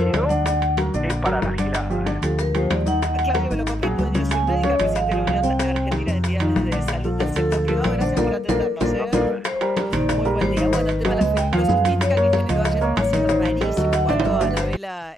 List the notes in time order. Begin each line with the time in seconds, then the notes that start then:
Already playing: F2 F3 F4 C5
0.00 A4
0.13 D2 D5, high bongo, low bongo, high conga, high timbale, maracas
0.29 D3 D4 D5 F#5, high conga, maracas
0.45 D3 D4 D5, high bongo, high conga, high timbale, maracas
0.61 high bongo, high conga, high timbale, maracas
0.77 F#3 F#4 A#4, high bongo, high conga, high timbale, maracas
0.94 A#1 D3 D4 D5, high bongo, high conga, maracas
1.10 high bongo, high conga, high timbale, maracas
1.26 G#1 F#3 F#4 A#4, high conga, high timbale, maracas
1.42 G1, high bongo, low bongo, high conga, maracas
1.58 D3 D4 D5, high bongo, high conga, high timbale, maracas
1.74 high bongo, high timbale, maracas
1.89 F3 F4 G4, high conga, maracas
2.06 D3 D4 D5, high bongo, high conga, high timbale, maracas
2.22 D2 F3 F4 G4 A4, high timbale, maracas
2.39 A#4, high bongo, high conga, maracas
2.54 F3 F4 G4 C5, high conga, high timbale, maracas
2.70 D#2 D5, high bongo, low bongo, high conga, high timbale, low timbale, maracas
2.86 D#3 D#4 D#5 F#5, high conga, maracas
3.02 D#3 D#4 D#5, high bongo, high timbale, maracas
3.19 high bongo, high conga, high timbale, maracas
3.34 F#3 F#4 A#4, high bongo, high conga, high timbale, maracas
3.50 G#1 D#3 D#4 D#5, high bongo, high conga, maracas
3.67 high bongo, high conga, high timbale, maracas
3.83 A#1 F#3 F#4 G#4, high bongo, high conga, high timbale, maracas
3.99 C#2, high conga, low timbale, maracas
4.15 C#3 C#4 C#5, low bongo, high conga, high timbale, maracas
4.31 G#5, high bongo, high conga, high timbale, maracas
4.47 F3 F4 G#4 F5, high conga, maracas
4.63 C#3 C#4 C#5, high bongo, high conga, high timbale, maracas
4.79 G#1 F3 F4 G#4 D#5, high timbale, maracas
4.95 F5, high bongo, high conga, maracas
5.11 F3 F4 G#4, high conga, high timbale, maracas
5.27 C2, high bongo, low bongo, high conga, high timbale, low timbale, maracas
5.43 C3 C4 C5 G5, high conga, maracas
5.59 C3 C4 C5, high bongo, high conga, high timbale, maracas
5.75 high bongo, high conga, high timbale, maracas
5.91 D#3 D#4 G4, high bongo, high conga, high timbale, maracas
6.07 F2 C3 C4 C5, high bongo, high conga, maracas
6.24 high bongo, high conga, high timbale, maracas
6.40 D#3 D#4 F4, high conga, high timbale, maracas
6.56 A#1, high bongo, low bongo, high conga, maracas
6.71 D3 D4 D5, high bongo, high conga, high timbale, maracas
6.88 high bongo, high conga, high timbale, maracas
7.04 F3 F4 A4, high conga, maracas
7.20 D3 D4 D5, high bongo, high conga, high timbale, maracas
7.36 D2 F3 F4 A4, high timbale, maracas
7.52 high bongo, high conga, maracas
7.68 F3 F4 A4 A#4, high conga, high timbale, maracas
7.84 A#1 D5, high bongo, low bongo, high conga, high timbale, maracas
8.00 D3 D4 C5 D5, high conga, maracas
8.16 A#1 A#3 D4 F4 A4 A#4 D5, low bongo, high conga, high timbale, maracas
8.48 A#1 A#3 D4 F4 A4 A#4 D5, low bongo, high conga, high timbale, maracas
8.80 A#1 A#3 D4 F4 A4 A#4 D5, low bongo, high conga, high timbale, maracas
9.12 A#1 A#3 D4 F4 A4 A#4 D5, low bongo, high conga, high timbale, maracas
9.45 C5, high bongo, high conga, high timbale, maracas
9.61 G3 G4 A#4, high bongo, high conga, high timbale, maracas
9.77 G3 G4 A#4, high bongo, high conga, high timbale, maracas
9.92 A#1 D#3 D#4 C5 D5, low conga, high timbale, maracas
10.09 high bongo, high conga, low conga, high timbale, maracas
10.25 G3 G4 A#4, high bongo, high conga, maracas
10.41 G#1 C5, high bongo, low bongo, high conga, high timbale, low timbale, maracas
10.57 D#3 D#4 D#5, high bongo, high conga, high timbale, maracas
10.73 D#3 D#4 B4 D#5, high bongo, high conga, maracas
10.89 high bongo, high conga, high timbale, maracas
11.05 F#3 F#4 G#4 D#5, high bongo, high conga, high timbale, maracas
11.20 C#2 G#3 G#4 B4, high conga, maracas
11.37 G5, high bongo, high conga, high timbale, maracas
11.53 D#2 F3 F4 F5, high bongo, high timbale, maracas
11.68 F#2 G#3 G#4 B4, high bongo, low bongo, high conga, maracas
11.85 F3 F4 F5, high bongo, high conga, high timbale, maracas
12.01 C#5, high bongo, high conga, high timbale, maracas
12.16 A#3 A#4 C#5, high bongo, high conga, high timbale, maracas
12.33 A#3 A#4 C#5, high bongo, high conga, high timbale, maracas
12.48 C#2 F3 F4 D#5 F5, low conga, high timbale, maracas
12.65 high bongo, high conga, high timbale, maracas
12.81 A#3 A#4 C#5, high bongo, high conga, maracas
12.97 A1 C#5, high bongo, low bongo, high conga, high timbale, maracas
13.13 D#3 D#4 D#5, high bongo, high conga, high timbale, maracas
13.28 D#3 D#4 C5 D#5, high bongo, high conga, maracas
13.45 high bongo, high conga, high timbale, maracas
13.61 G3 G4 A4 D#5, high bongo, high conga, high timbale, maracas
13.76 D2 F#3 F#4 A4, high conga, maracas
13.93 F#5, high bongo, high conga, high timbale, maracas
14.08 A1 D3 D4 D5 E5, high bongo, high conga, high timbale, maracas
14.20 high timbale
14.25 G1 F#3 F#4 A4, high bongo, low bongo, high conga, maracas
14.41 D3 D4 D5, high bongo, low timbale, maracas
14.51 B4
14.57 C5, high bongo, high conga, high timbale, maracas
14.73 F3 F4 G4, high bongo, high conga, high timbale, maracas